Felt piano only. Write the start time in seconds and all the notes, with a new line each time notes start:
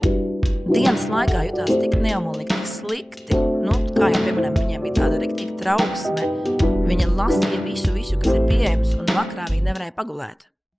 0.02 G3 D4 E4 F#4 B4
0.69 F#3 D4 E4 F#4 B4
0.76 G3
0.87 B4 G5
1.12 G4 E5
1.28 A4 F#5
1.53 F#4 D5
1.68 A3 C4 E4 G4 C5
3.31 A3 C4 D4 F#4 C5
3.96 A3 C4 D4 F#4 A4
4.37 E4 C5
4.56 E5
4.82 F#4 D5
4.96 A3 C4 D#4 G4 A#4
5.05 B4
5.80 B4 G5
6.05 G4 D#5
6.22 D#4 B4
6.45 B3 G4
6.61 G3 D4 E4 F#4 B4
7.27 F#3 D4 E4 F#4 B4
7.33 G3
8.25 A3 C4 E4 G4 C5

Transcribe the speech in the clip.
dienas laikā jutās tik neomolīgi, tik slikti. Nu, kā jau pieminējām, viņiem bija tāda riktīga trauksme. Viņa lasīja visu, visu, kas ir pieejams, un vakarā viņa nevarēja pagulēt.